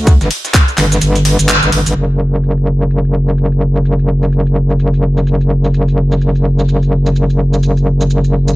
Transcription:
Already playing: D2
0.07 kick, closed hi-hat, ride, shaker
0.21 G1, snare, closed hi-hat, shaker
0.31 closed hi-hat, open hi-hat, ride
0.45 snare, closed hi-hat, shaker
0.54 kick, snare, clap, closed hi-hat, ride, shaker
0.68 closed hi-hat, shaker
0.78 G1, clap, closed hi-hat, open hi-hat, ride
0.92 snare, closed hi-hat, shaker
1.01 G1, closed hi-hat, ride, shaker
1.15 closed hi-hat, shaker
1.25 snare, open hi-hat, ride
1.39 G1, closed hi-hat, shaker
1.49 clap, closed hi-hat, ride, shaker
1.63 G1, snare, closed hi-hat, shaker
1.72 G1, closed hi-hat, open hi-hat, ride
1.86 G1, closed hi-hat, open hi-hat, shaker
1.96 F#1, shaker
2.10 shaker
2.34 shaker
2.43 shaker
2.57 shaker
2.81 shaker
2.90 shaker
3.05 shaker
3.28 shaker
3.38 shaker
3.52 shaker
3.75 shaker
3.85 shaker
3.99 shaker
4.23 shaker
4.32 shaker
4.46 shaker
4.70 shaker
4.79 shaker
4.94 shaker
5.17 shaker
5.27 shaker
5.41 shaker
5.64 shaker
5.74 shaker
5.88 shaker
6.12 shaker
6.21 shaker
6.35 shaker
6.59 shaker
6.68 shaker
6.82 shaker
7.06 shaker
7.16 shaker
7.30 shaker
7.53 shaker
7.63 shaker
7.77 shaker
8.01 shaker
8.10 shaker
8.24 shaker
8.48 shaker

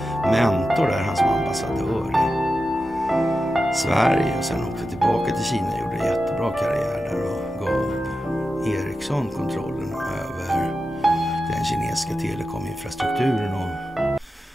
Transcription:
Already playing: D2 F3 C4 E4 G4 A5
0.24 F3 C4 E4 G4 E5
0.70 F5
1.18 F3 C4 E4 G4 G5
1.68 C2
2.14 E3 C4 E4 G4 A5
3.09 E3 C4 E4 G4 E5
3.56 F5
4.03 E3 C4 E4 G4 G5
4.52 A#1
5.01 F3 C4 D4 A#4 G#5
6.00 F3 C4 D4 A#4 E5
6.54 D5
7.10 F3 C4 D4 A#4
7.66 C2 C5
8.24 E3 C4 D4 G4
9.36 E3 C4 D4 G4
9.91 E5 C6
9.97 D6 G6
10.49 E3 C4 D4 G4 G5
11.04 E2 G#5
12.07 E3
13.00 C#4 G#4 F#5
13.97 C#2 E5

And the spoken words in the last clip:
mentor där, han som var ambassadör i Sverige och sen åkte tillbaka till Kina och gjorde en jättebra karriär där och gav Ericsson kontrollen över den kinesiska telekominfrastrukturen och